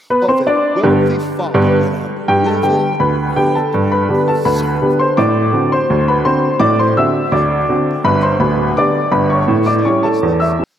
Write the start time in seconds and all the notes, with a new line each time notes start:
0.10 B3 B4 B5
0.28 C4 C5 C6
0.47 D4 D5 D6
0.83 G2 D3 B3 G4
1.54 G2 D3 B3 G4
2.28 G2 G4 G5
2.46 A4 A5
2.63 D3 B3 G4 G5
3.00 D2 B4 B5
3.36 D3 B3 G4 G5
3.55 A4 A5
3.74 G2
3.92 B4 B5
4.09 D3 B3 G4
4.28 A4 A5
4.45 D2 B4 B5
4.82 D3 B3 G4
4.99 C5 C6
5.17 A2 D5 D6
5.53 D3 C4 F#4
5.72 C5 C6
5.90 D2
6.08 B4 B5
6.25 D3 C4 F#4 C5 C6
6.60 A2 D5 D6
6.79 C5 C6
6.97 D3 C4 F#4 E5 E6
7.32 D2 D5 D6
7.69 D3 C4 F#4
8.04 G1 G2 B4 B5
8.23 C5 C6
8.39 D1 D2 B4 B5
8.77 D3 B3 G4 D5 D6
9.12 G1 G2 B4 B5
9.30 C#5 C#6
9.48 A2
9.66 D5 D6
9.85 G3 C#4 E4 C#5 C#6
10.03 A4 A5
10.23 E2
10.40 E5 E6
10.59 G3 C#4 E4